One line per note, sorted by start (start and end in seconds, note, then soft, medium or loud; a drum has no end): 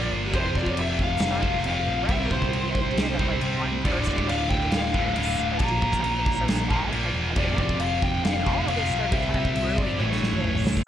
0.00 0.11 A#1 loud
0.00 0.31 A#2 medium
0.00 0.32 F3 medium
0.00 0.33 A#3 loud
0.11 0.32 G1 loud
0.32 0.55 F1 medium
0.32 1.41 F2 medium
0.32 1.42 C3 loud
0.32 1.40 F3 loud
0.32 0.57 C5 loud
0.32 kick loud
0.32 crash medium
0.55 0.75 F1 medium
0.55 0.79 D5 loud
0.55 kick medium
0.66 kick medium
0.76 0.98 F1 loud
0.76 1.01 E5 loud
0.76 crash medium
0.99 1.19 F1 loud
0.99 1.63 F5 loud
0.99 kick medium
1.20 1.42 F1 loud
1.20 snare loud
1.20 crash medium
1.41 1.64 F1 medium
1.41 1.64 F2 medium
1.41 1.64 C3 medium
1.41 1.63 F3 medium
1.41 kick medium
1.64 1.86 F1 loud
1.64 2.08 F2 medium
1.64 2.07 C3 medium
1.64 2.09 F3 medium
1.64 2.10 F5 loud
1.64 crash medium
1.87 2.08 A#1 medium
2.09 2.30 C2 loud
2.09 3.17 C3 medium
2.09 3.18 G3 loud
2.09 3.18 C4 loud
2.09 2.25 E5 loud
2.09 kick loud
2.09 crash medium
2.24 2.31 A#4 medium
2.31 2.52 C2 medium
2.31 3.59 C5 medium
2.31 kick medium
2.42 kick medium
2.53 2.74 C2 loud
2.53 crash medium
2.75 2.96 C2 medium
2.75 kick medium
2.97 3.18 C2 loud
2.97 snare loud
2.97 crash medium
3.19 3.40 C2 medium
3.19 3.39 C3 medium
3.19 3.40 G3 medium
3.19 3.40 C4 medium
3.19 kick medium
3.40 3.62 C2 medium
3.40 3.83 C3 medium
3.40 3.84 G3 medium
3.40 3.85 C4 medium
3.40 crash medium
3.64 3.87 C2 medium
3.84 4.06 D1 medium
3.84 4.93 D2 medium
3.84 4.94 A2 loud
3.84 4.93 D3 loud
3.84 4.06 D5 medium
3.84 kick loud
3.84 crash medium
4.07 4.28 D1 medium
4.07 4.28 D5 medium
4.07 kick medium
4.18 kick medium
4.28 4.50 D1 loud
4.28 4.51 F5 medium
4.28 crash medium
4.49 4.71 D1 medium
4.49 4.73 G5 loud
4.49 kick medium
4.70 4.94 D1 loud
4.70 5.14 F5 loud
4.70 snare loud
4.70 crash medium
4.94 5.15 D1 medium
4.94 5.15 D2 medium
4.94 5.16 A2 medium
4.94 5.15 D3 loud
4.94 kick medium
5.15 5.37 D1 loud
5.15 5.59 D2 medium
5.15 5.60 A2 medium
5.15 5.61 F5 loud
5.15 crash medium
5.19 5.60 D3 medium
5.38 5.60 D1 loud
5.58 5.81 A#1 medium
5.58 6.69 A#2 medium
5.58 6.43 A#5 loud
5.58 kick loud
5.58 crash medium
5.62 6.70 F3 loud
5.62 6.69 A#3 loud
5.82 6.03 A#1 medium
5.82 kick medium
5.93 kick medium
6.04 6.25 A#1 medium
6.04 crash medium
6.26 6.47 A#1 loud
6.26 kick loud
6.48 6.69 A#1 loud
6.48 snare loud
6.48 crash medium
6.70 6.91 A#1 medium
6.70 6.90 A#2 medium
6.70 6.92 F3 medium
6.70 6.91 A#3 loud
6.70 kick loud
6.91 7.13 A#1 loud
6.91 7.34 A#2 medium
6.91 7.35 F3 medium
6.91 7.36 A#3 loud
6.91 crash medium
7.14 7.35 E1 loud
7.35 7.57 F1 medium
7.35 8.44 F2 loud
7.35 8.45 C3 loud
7.35 8.44 F3 loud
7.35 7.58 D5 loud
7.35 kick loud
7.35 crash medium
7.58 7.78 F1 medium
7.58 7.81 D5 loud
7.58 kick medium
7.69 kick medium
7.79 8.00 F1 medium
7.79 8.03 F5 loud
7.79 crash medium
8.02 8.23 F1 loud
8.02 8.23 G5 loud
8.02 kick medium
8.23 8.45 F1 loud
8.23 8.67 F5 loud
8.23 snare loud
8.23 crash medium
8.45 8.67 F1 medium
8.45 8.66 F2 medium
8.45 8.67 C3 medium
8.45 8.66 F3 medium
8.45 kick medium
8.67 8.89 F1 loud
8.67 9.10 F2 medium
8.67 9.11 C3 medium
8.67 9.12 F3 loud
8.67 9.09 F5 loud
8.67 crash medium
8.90 9.11 B1 loud
9.12 9.33 C2 loud
9.12 9.99 C3 medium
9.12 10.00 G3 loud
9.12 10.00 C4 loud
9.12 9.80 E5 loud
9.12 kick loud
9.12 crash medium
9.34 9.55 C2 medium
9.34 kick medium
9.45 kick medium
9.55 9.77 C2 loud
9.55 crash medium
9.77 9.99 G1 medium
9.77 9.99 D5 medium
9.77 kick medium
9.99 10.21 A1 loud
9.99 10.83 A2 medium
9.99 10.83 E3 loud
9.99 10.83 A3 loud
9.99 10.62 C#5 medium
9.99 high tom medium
10.12 snare medium
10.22 10.43 A1 medium
10.22 snare medium
10.33 mid tom medium
10.43 10.65 A1 loud
10.43 mid tom medium
10.55 mid tom medium
10.65 10.83 C#2 medium
10.65 snare loud
10.77 kick loud